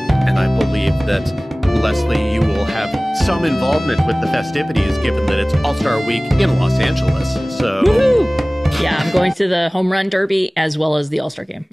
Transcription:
Already playing: A5
0.09 C2 C3 G3 C4 G5, kick, cajon bass, closed hi-hat
0.13 E4
0.21 cajon slap
0.36 G3 C4 E4 E5
0.61 E3, cajon slap, closed hi-hat
0.87 cajon bass
1.00 cajon slap
1.12 B2, cajon bass, snare, closed hi-hat
1.25 cajon bass
1.38 C3, cajon slap
1.51 cajon slap
1.63 D2 A3 D4 D5, cajon bass, kick, cajon slap, closed hi-hat
1.67 F4
1.76 cajon slap
1.91 A3 D4 F4 C5
1.98 B4
2.06 C5
2.15 D3, cajon slap, closed hi-hat
2.29 cajon slap
2.41 D5, cajon bass
2.55 cajon slap
2.69 F5, snare, closed hi-hat
2.94 D2 G5, cajon slap
3.20 E2 G3 C4 E4 A5, cajon bass, kick, cajon slap, closed hi-hat
3.34 cajon slap
3.46 G3 C4 E4 E5
3.72 E3, cajon slap, closed hi-hat
3.86 cajon slap
3.98 G5, cajon bass
4.11 cajon slap
4.24 C4 G5, snare, closed hi-hat
4.76 D2 A3 D4 G4 D5, cajon bass, kick, cajon slap, closed hi-hat
4.90 cajon slap
5.03 A3 D4 G4 C5
5.28 D3, cajon slap, closed hi-hat
5.41 cajon slap
5.54 D5, cajon bass
5.67 cajon slap
5.80 A2 F5, snare, closed hi-hat
6.06 B2
6.31 C2 C3 G3 C4 E4 E5, cajon bass, kick, closed hi-hat
6.38 D5
6.45 E5, cajon slap
6.57 G3 C4 E4, cajon slap
6.72 cajon slap
6.83 E3, cajon slap, closed hi-hat
7.08 cajon bass
7.20 cajon slap
7.34 C4, cajon slap, snare, closed hi-hat
7.60 cajon slap
7.73 cajon slap
7.86 D2 A3 D4 D5, cajon bass, kick, cajon slap, closed hi-hat
7.90 F4
7.99 cajon slap
8.06 D5
8.12 A3 D4 F4 C5
8.39 D3, cajon slap, closed hi-hat
8.52 cajon slap
8.64 D5, cajon bass
8.77 cajon slap
8.91 D2 F5, snare, closed hi-hat
9.16 E2 G5, cajon slap

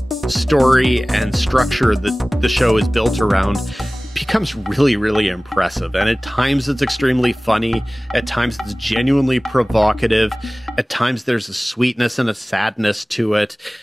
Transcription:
0.11 D4, open hi-hat
0.23 B1 F#4, closed hi-hat
0.35 B3, kick, closed hi-hat
0.48 D5, closed hi-hat
0.60 B1 B3, open hi-hat
0.73 closed hi-hat
0.84 D4, kick, closed hi-hat
0.97 F#4, closed hi-hat
1.09 B1 B3, open hi-hat
1.22 D5, closed hi-hat
1.34 B3, kick, closed hi-hat
1.46 F#1, closed hi-hat
1.58 D4, open hi-hat
1.71 F#4, closed hi-hat
1.83 B1 B3, kick, closed hi-hat
1.95 D5, closed hi-hat
2.07 B3, open hi-hat
2.20 B1, closed hi-hat
2.32 D4, kick, closed hi-hat
2.45 F#4, closed hi-hat
2.57 B1 B3, open hi-hat
2.69 D5, closed hi-hat
2.81 B3, kick, closed hi-hat
2.94 closed hi-hat
3.06 B1 D4, open hi-hat
3.18 F#4, closed hi-hat
3.30 B3, kick, closed hi-hat
3.43 B1 D5, closed hi-hat
3.55 B3, open hi-hat
3.68 closed hi-hat
3.80 B1 B3, crash, low woodblock
4.04 D4
4.17 F#4
4.29 B3, low woodblock
4.41 D5
4.53 B3
4.66 low woodblock
4.78 D4
4.91 F#4
5.03 B3
5.15 D5, low woodblock
5.27 B3
5.52 D4, low woodblock
5.64 F#4
5.76 B1 B3
5.89 D5
6.01 B3, low woodblock
6.25 D4
6.38 F#4, low woodblock
6.50 B3
6.63 D5
6.75 B3
6.87 low woodblock
6.99 D4
7.12 F#4
7.24 B3, low woodblock
7.37 D5
7.48 B3
7.73 B1 D4, low woodblock
7.86 F#4
7.98 B3
8.10 D5, low woodblock
8.22 B3
8.47 D4
8.59 F#4, low woodblock
8.71 B3
8.84 D5
8.96 B3, low woodblock
9.21 D4
9.33 F#4
9.45 B3, low woodblock
9.58 D5
9.70 B1 B3
9.82 low woodblock
9.94 D4
10.07 F#4
10.19 B3
10.32 D5, low woodblock
10.43 B3
10.68 D4, low woodblock

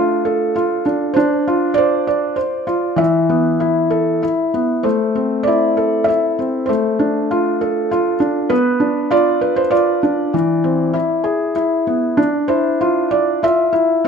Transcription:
Already playing: A3 D4 F4 C5
0.25 A4
0.56 F4
0.86 D4
1.14 D4 C5
1.48 F4
1.74 C5 D5
2.07 D5
2.36 C5
2.67 F4
2.96 E3 E5
3.29 B3
3.60 E4
3.90 A4
4.23 E4
4.54 B3
4.83 A3 C5
5.15 C4
5.43 D5
5.47 E4
5.77 A4
6.04 E5
6.08 E4
6.39 C4
6.66 A3 C5
6.99 D4
7.31 F4
7.61 A4
7.91 F4
8.20 D4
8.49 B3 B4
8.80 D4
9.11 F4 D5
9.41 B4
9.56 C5
9.71 F4 D5
10.03 D4
10.34 E3
10.64 C4
10.93 E4
11.24 G#4
11.56 E4
11.87 B3
12.17 D4
12.48 E4 C5
12.81 F4
13.11 D5
13.43 F4 E5
13.73 E4
14.04 C4

